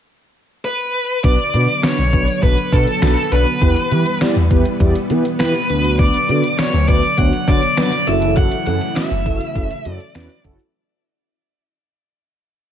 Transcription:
0.65 B4
1.24 B1 D3 F#3 B3 D4 F#4 B4 D5, kick, closed hi-hat
1.39 closed hi-hat
1.54 B2 B3 D4 F#4 B4, closed hi-hat
1.68 closed hi-hat
1.83 B3 D4 F#4 B4 C#5, snare, closed hi-hat
1.98 B1, closed hi-hat
2.13 B1 B3 D4 F#4 B4, kick, closed hi-hat
2.28 closed hi-hat
2.43 B1 B3 D4 F#4 B4, kick, closed hi-hat
2.58 closed hi-hat
2.72 B2 B3 D4 F#4 A4 B4, kick, closed hi-hat
2.88 closed hi-hat
3.02 B1 B3 D4 F#4 B4, snare, closed hi-hat
3.17 closed hi-hat
3.32 B1 B3 D4 F#4 B4, closed hi-hat
3.47 closed hi-hat
3.62 E2 E3 G3 B3 E4 G4 B4, kick, closed hi-hat
3.76 closed hi-hat
3.91 E3 B3 E4 G4 B4, closed hi-hat
4.06 closed hi-hat
4.21 B3 E4 G4 D5, snare, closed hi-hat
4.36 E2, closed hi-hat
4.51 E2 B3 E4 G4 B4, kick, closed hi-hat
4.65 closed hi-hat
4.80 E2 B3 E4 G4 D5, kick, closed hi-hat
4.95 closed hi-hat
5.10 E3 B3 E4 G4 B4, closed hi-hat
5.25 closed hi-hat
5.40 E2 B3 E4 G4 B4, snare, closed hi-hat
5.55 closed hi-hat
5.69 D2 D3 F#3 B3 D4 F#4 B4, closed hi-hat
5.84 closed hi-hat
5.99 D5, kick, closed hi-hat
6.14 closed hi-hat
6.29 D3 B3 D4 F#4 B4, closed hi-hat
6.44 closed hi-hat
6.59 B3 D4 F#4 C#5 D5, snare, closed hi-hat
6.73 D2, closed hi-hat
6.88 D2 B3 D4 F#4 B4 D5, kick, closed hi-hat
7.03 closed hi-hat
7.18 D2 B3 D4 F#4 C#5 F#5, kick, closed hi-hat
7.33 closed hi-hat
7.48 D3 B3 D4 F#4 C#5 D5, kick, closed hi-hat
7.63 closed hi-hat
7.77 F#2 B3 D4 F#4 B4 D5, snare, closed hi-hat
7.92 closed hi-hat
8.07 F#1 C#3 E3 A3 C#4 E4 F#4 A4 E5, closed hi-hat
8.22 closed hi-hat
8.37 F#5, kick, closed hi-hat
8.52 closed hi-hat
8.66 F#2 C#4 E4 F#4 A4 F#5, closed hi-hat
8.81 closed hi-hat
8.96 C#4 E4 F#4 B4 E5, snare, closed hi-hat
9.11 F#1, closed hi-hat
9.26 F#1 C#4 E4 F#4 A4, kick, closed hi-hat
9.41 closed hi-hat
9.55 F#1 C#4 E4 F#4 A4, kick, closed hi-hat
9.71 closed hi-hat
9.85 F#2 C#4 E4 F#4 A4, closed hi-hat
9.93 D5
10.00 closed hi-hat
10.15 E2 C#4 E4 F#4 B4, snare, closed hi-hat
10.30 closed hi-hat
10.45 F#1 C#4 E4 F#4 A4, kick, closed hi-hat
10.59 closed hi-hat

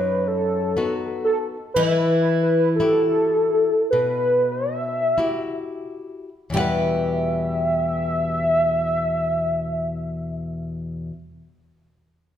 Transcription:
Already playing: F#2 D#4 B4
0.28 A4
0.77 B3 D#4 F#4
1.25 A4
1.74 E3 E4 B4
1.83 B4
1.91 B4
2.01 B4
2.10 B4
2.17 B4
2.25 B4
2.35 B4
2.43 B4
2.51 B4
2.60 B4
2.76 A4
2.80 E4 F#4 G4
3.90 B2 B4
4.29 D#4
4.52 E5
5.18 E4 F#4 G4
6.50 E2 B2 G4
6.54 G3 E4 E5
6.58 B4 F#5

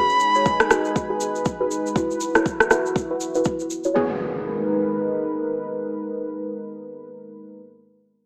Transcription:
Already playing: G#3 D#4 F#4 G#4 B4 G#5 B5
0.09 shaker
0.20 shaker
0.35 F#4 G#4 C#5, shaker
0.46 kick, shaker
0.60 cross-stick, shaker
0.70 F#4 G#4 B4, cross-stick, shaker
0.85 shaker
0.96 kick, shaker
1.10 F#4 G#4 B4
1.21 shaker
1.36 shaker
1.45 kick, shaker
1.60 F#4 G#4 B4
1.71 shaker
1.86 shaker
1.96 E4 F#4 B4, kick, shaker
2.11 shaker
2.21 shaker
2.35 E4 F#4 C#5, cross-stick, shaker
2.46 kick, shaker
2.60 cross-stick, shaker
2.71 E4 F#4 B4, cross-stick, shaker
2.86 shaker
2.96 kick, shaker
3.10 E4 F#4 B4
3.21 shaker
3.35 E4 F#4 B4, shaker
3.45 E4 F#4 B4, kick, shaker
3.60 shaker
3.70 shaker
3.84 E4 F#4 C#5, shaker
3.95 G#3 B3 D#4 F#4 G#4 A#4 B4, impact

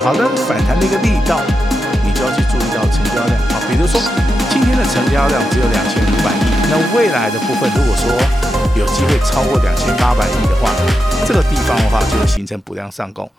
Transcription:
Already playing: C3 D#3 G3 D#4 G4 C5 C6
0.03 G1 D#4, closed hi-hat
0.14 D#4, snare, closed hi-hat
0.25 D#4 C5 C6, closed hi-hat
0.37 C2 C4, open hi-hat
0.48 D#3, closed hi-hat
0.59 D#3 G#3 D#4 G#4 G#5 G#6, kick, snare, closed hi-hat, riser, shaker
0.70 G#3, closed hi-hat, shaker
0.81 G#1 C4, snare, open hi-hat, shaker
0.93 D#4 G#5 G#6, closed hi-hat, shaker
1.04 G#4, kick, snare, closed hi-hat, shaker
1.15 D#3, closed hi-hat, shaker
1.26 G#1 G#3, snare, open hi-hat, shaker
1.37 G#1 C4 F5 F6, closed hi-hat, shaker
1.48 D#3 G#5 G#6, kick, snare, closed hi-hat, shaker
1.60 G#3, closed hi-hat, shaker
1.71 G#1 C4, snare, open hi-hat, shaker
1.82 G#1 D#4 G#5 G#6, closed hi-hat, shaker
1.93 G#4, kick, snare, closed hi-hat, shaker
2.05 D#3, closed hi-hat, shaker
2.16 G#1 G#3, snare, open hi-hat, shaker
2.27 C4 F5 F6, closed hi-hat, shaker
2.38 D#3 A#4 G#5 G#6, kick, snare, closed hi-hat, shaker
2.49 G#3, closed hi-hat, shaker
2.60 G#1 C4, snare, open hi-hat, shaker
2.72 D#4 G#5 G#6, closed hi-hat, shaker
2.83 G#4, kick, snare, closed hi-hat, shaker
2.94 D#3, closed hi-hat, shaker
3.05 G#1 G#3, snare, open hi-hat, shaker
3.16 G#1 C4 F5 F6, closed hi-hat, shaker
3.28 D#3 G#5 G#6, kick, snare, closed hi-hat, shaker
3.39 G#3, closed hi-hat, shaker
3.50 G#1 C4, snare, open hi-hat, shaker
3.61 G#1 D#4 G#5 G#6, closed hi-hat, shaker
3.72 G#4, kick, snare, closed hi-hat, shaker
3.84 D#3, closed hi-hat, shaker
3.95 G#1 G#3, snare, open hi-hat, shaker
4.06 C4 F5 F6, closed hi-hat, shaker
4.17 C3 D#3 F3 A#3 F4 G#5 G#6, kick, snare, closed hi-hat, shaker
4.28 G#3, snare, closed hi-hat, shaker
4.39 A#1 C4, snare, open hi-hat, shaker
4.51 D#4 G#5 G#6, snare, closed hi-hat, shaker
4.62 D#3 G#5 G#6, kick, snare, closed hi-hat, shaker
4.73 G#3, snare, closed hi-hat, shaker
4.84 A#1 C4, snare, open hi-hat, shaker
4.95 A#1 D#4 G#5 G#6, snare, closed hi-hat, shaker
5.06 D#3 G#5 G#6, kick, snare, closed hi-hat, shaker
5.18 G#3, snare, closed hi-hat, shaker
5.29 A#1 C4, snare, open hi-hat, shaker
5.40 A#1 D#4 G#5 G#6, snare, closed hi-hat, shaker
5.51 D#3 G#5 G#6, kick, snare, closed hi-hat, shaker
5.63 G#3, snare, closed hi-hat, shaker
5.74 A#1 C4, snare, open hi-hat, shaker
5.85 D#4 G#5 G#6, snare, closed hi-hat, shaker
5.96 D#3 D#4 G#5 G#6, kick, snare, closed hi-hat, shaker
6.02 snare
6.08 G#3, snare, closed hi-hat, shaker
6.13 snare
6.19 A#1 D#3 G#5 G#6, snare, open hi-hat, shaker
6.24 snare
6.30 G#3, snare, closed hi-hat, shaker
6.36 snare
6.41 D#3 G#5 G#6, kick, snare, closed hi-hat, shaker
6.47 snare
6.52 G#3, snare, closed hi-hat, shaker
6.58 snare
6.63 A#1 D#3 G#5 G#6, snare, open hi-hat, shaker
6.69 snare
6.75 A#1 G#3, snare, closed hi-hat, shaker
6.80 snare
6.86 G#5
7.08 G#5
7.31 G#5
7.42 snare
7.53 G#5, snare
7.64 snare
7.75 C3 G3 G#3 F4 G4 F5 F6, kick, closed hi-hat, crash, shaker
7.87 closed hi-hat
7.98 F1, open hi-hat, shaker
8.09 F5 F6, closed hi-hat, shaker
8.20 kick, clap, closed hi-hat, shaker
8.31 closed hi-hat, shaker
8.43 F1, cross-stick, open hi-hat, shaker
8.54 F1 C5 C6, closed hi-hat, shaker
8.65 kick, closed hi-hat, shaker
8.76 closed hi-hat
8.87 F1 C5 C6, open hi-hat, shaker
8.99 F2, closed hi-hat, shaker
9.10 kick, clap, closed hi-hat, shaker
9.21 D#5 D#6, closed hi-hat, shaker
9.32 F1, open hi-hat, shaker
9.43 closed hi-hat, shaker
9.54 D#5 D#6, kick, closed hi-hat, shaker
9.66 closed hi-hat
9.77 F1, open hi-hat, shaker
9.88 F5 F6, closed hi-hat, shaker
9.99 kick, clap, closed hi-hat, shaker
10.10 C5 C6, closed hi-hat, shaker
10.22 F1, open hi-hat, shaker
10.33 F1, closed hi-hat, shaker
10.44 C#5 C#6, kick, closed hi-hat, shaker
10.55 closed hi-hat
10.66 F1 D#5 D#6, clap, open hi-hat, shaker
10.78 F2, closed hi-hat, shaker
10.89 kick, clap, closed hi-hat, shaker
11.00 D#5 D#6, closed hi-hat, shaker
11.11 F1, open hi-hat, shaker
11.22 cross-stick, closed hi-hat, shaker
11.34 D#3 D#4 G5 G6, kick, closed hi-hat, shaker
11.45 closed hi-hat
11.56 C2, open hi-hat, shaker
11.67 G5 G6, closed hi-hat, shaker
11.78 kick, clap, closed hi-hat, shaker
11.90 closed hi-hat, shaker
12.01 C2, cross-stick, open hi-hat, shaker
12.12 C2 D#5 D#6, closed hi-hat, shaker
12.23 kick, closed hi-hat, shaker

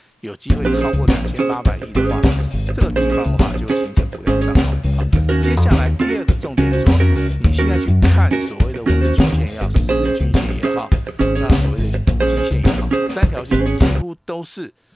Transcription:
0.50 A#1, muted clean electric guitar stroke, kick, closed hi-hat
0.65 C#4 G#4 C5
0.79 C#4 G#4 C5, closed hi-hat
0.93 C#2, muted clean electric guitar stroke, closed hi-hat
1.08 A#1, muted clean electric guitar stroke, kick, snare, closed hi-hat
1.25 muted clean electric guitar stroke
1.36 C#4 G#4, closed hi-hat
1.40 C5
1.52 muted clean electric guitar stroke, closed hi-hat
1.65 muted clean electric guitar stroke, kick, closed hi-hat
1.82 muted clean electric guitar stroke
1.95 G#1 C#4 G#4 C5, closed hi-hat
2.09 C#4 G#4 C#5, closed hi-hat
2.23 C#2, kick, snare, closed hi-hat
2.38 muted clean electric guitar stroke, closed hi-hat
2.51 G#1, open hi-hat
2.67 muted clean electric guitar stroke, closed hi-hat
2.80 A#1, muted clean electric guitar stroke, kick, closed hi-hat
2.96 C#4 G#4 C5
3.10 C#4 G#4 C5, closed hi-hat
3.24 C#2, muted clean electric guitar stroke, closed hi-hat
3.39 A#1, muted clean electric guitar stroke, kick, snare, closed hi-hat
3.54 muted clean electric guitar stroke
3.68 C#4 G#4 C5, closed hi-hat
3.84 muted clean electric guitar stroke, closed hi-hat
3.97 muted clean electric guitar stroke, kick, closed hi-hat
4.12 muted clean electric guitar stroke, closed hi-hat
4.27 G#1 C#4 G#4 C5, closed hi-hat
4.41 C#4 G#4 C#5, closed hi-hat
4.55 C#2, muted clean electric guitar stroke, kick, snare, closed hi-hat
4.70 muted clean electric guitar stroke, closed hi-hat
4.83 C#2, open hi-hat
4.98 muted clean electric guitar stroke, closed hi-hat
5.13 D#2, muted clean electric guitar stroke, kick, closed hi-hat
5.29 C#4 F#4 A#4
5.42 C#4 F#4 A#4, closed hi-hat
5.57 F2, muted clean electric guitar stroke, closed hi-hat
5.71 D#2, muted clean electric guitar stroke, kick, snare, closed hi-hat
5.86 muted clean electric guitar stroke
5.99 C#4 F#4 A#4, closed hi-hat
6.14 muted clean electric guitar stroke, closed hi-hat
6.28 muted clean electric guitar stroke, kick, closed hi-hat
6.43 muted clean electric guitar stroke
6.58 C#2 C#4 F#4 A#4, closed hi-hat
6.72 C#4 F#4 C5, closed hi-hat
6.86 F2, muted clean electric guitar stroke, kick, snare, closed hi-hat
7.00 C#4 F#4 A#4, closed hi-hat
7.15 C#2 C#4 F#4 A#4, open hi-hat
7.31 muted clean electric guitar stroke, closed hi-hat
7.44 D#2, muted clean electric guitar stroke, kick, closed hi-hat
7.59 C#4 F#4 A#4
7.73 C#4 F#4 A#4, closed hi-hat
7.88 F#2, closed hi-hat
8.02 F2, muted clean electric guitar stroke, kick, snare, closed hi-hat
8.16 muted clean electric guitar stroke
8.31 C#4 F#4 A#4, closed hi-hat
8.46 muted clean electric guitar stroke, closed hi-hat
8.60 muted clean electric guitar stroke, kick, closed hi-hat
8.74 muted clean electric guitar stroke, closed hi-hat
8.86 D#2 C#4 F#4 A#4, closed hi-hat
9.01 C#4 F#4 C5, closed hi-hat
9.17 D#3, muted clean electric guitar stroke, kick, snare, closed hi-hat
9.31 D#2, muted clean electric guitar stroke
9.47 open hi-hat
9.61 G#1, muted clean electric guitar stroke, closed hi-hat
9.74 A#1, muted clean electric guitar stroke, kick, closed hi-hat
9.89 C#4 G#4 C5
10.04 C#4 G#4 C5, closed hi-hat
10.20 C#2, muted clean electric guitar stroke, closed hi-hat
10.34 A#1, muted clean electric guitar stroke, kick, snare, closed hi-hat
10.49 muted clean electric guitar stroke, closed hi-hat
10.63 C#4 G#4 C5, closed hi-hat
10.78 muted clean electric guitar stroke, closed hi-hat
10.92 muted clean electric guitar stroke, kick, closed hi-hat
11.07 muted clean electric guitar stroke
11.19 G#1 C#4 G#4 C5, closed hi-hat
11.35 C#4 G#4 C#5, closed hi-hat
11.49 C#2, muted clean electric guitar stroke, kick, snare, closed hi-hat
11.65 muted clean electric guitar stroke
11.78 G#1, open hi-hat
11.93 muted clean electric guitar stroke, closed hi-hat
12.07 A#1, muted clean electric guitar stroke, kick, closed hi-hat
12.20 C#4 G#4 C5, closed hi-hat
12.36 C#4 G#4 C5, closed hi-hat
12.51 C#2, muted clean electric guitar stroke, closed hi-hat
12.64 A#1, muted clean electric guitar stroke, kick, snare, closed hi-hat
12.78 muted clean electric guitar stroke
12.91 C#4 G#4 C5, closed hi-hat
13.06 muted clean electric guitar stroke, snare, closed hi-hat
13.22 muted clean electric guitar stroke, kick, closed hi-hat
13.37 muted clean electric guitar stroke, closed hi-hat
13.51 G#1 C#4 G#4 C5, closed hi-hat
13.66 C#4 G#4 C#5, closed hi-hat
13.80 C#2, muted clean electric guitar stroke, kick, snare, closed hi-hat
13.95 muted clean electric guitar stroke

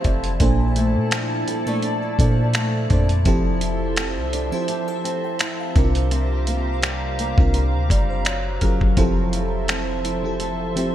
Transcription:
Already playing: F2 E3 F3 A3 C4 E4 G4 A4 C5 E5 F5 A5
0.04 F1 C4 D5, kick, closed hi-hat
0.24 C5, closed hi-hat
0.40 A#1 A#2 A#3 D4 A4 C5 D5, kick, closed hi-hat
0.76 A3, closed hi-hat
0.95 A#2
1.11 F3, finger snap, closed hi-hat
1.47 G3, closed hi-hat
1.66 A#2 A3 A#3 D4 A4 D5
1.82 D4, closed hi-hat
2.18 A#2 F3 A#3 D4 A4 D5, kick, closed hi-hat
2.54 A3, finger snap, closed hi-hat
2.90 F2 A#2 A#3 D4 A4 C5, kick, closed hi-hat
3.09 closed hi-hat
3.25 F1 F3 C4 E4 G4 A4 C5 E5, kick, closed hi-hat
3.61 E4, closed hi-hat
3.96 C4, finger snap, closed hi-hat
4.17 C2
4.33 D4, closed hi-hat
4.52 F3 C4 E4 G4 C5
4.68 G4, closed hi-hat
4.88 A4
5.04 C4, closed hi-hat
5.25 G5
5.39 E4 A5, finger snap, closed hi-hat
5.60 F5
5.75 C2 C3 C4 D4 E4 G4 A#4 F5 A#5, kick, closed hi-hat
5.84 F4
5.95 closed hi-hat
6.11 C3, closed hi-hat
6.47 A#3, closed hi-hat
6.83 G3, finger snap, closed hi-hat
7.19 A#3, closed hi-hat
7.37 C2 C3 C4 D4 F4 A#4, kick
7.54 F4 A#4, closed hi-hat
7.74 D2
7.90 F#1 G3 D5, kick, closed hi-hat
8.10 C5
8.25 F#3 C#5, finger snap, closed hi-hat
8.61 F#1 F#3 C#4 F4 G#4 A#4, kick, closed hi-hat
8.81 F#1, kick
8.97 F1 F3 C4 E4 G4 A4 C5 E5 A5, kick, closed hi-hat
9.33 E4, closed hi-hat
9.68 C4, finger snap, closed hi-hat
10.04 E4, closed hi-hat
10.23 F3 C4 E4 G4 A4
10.40 A4, closed hi-hat
10.75 F3 C4 E4 G4 C5, closed hi-hat

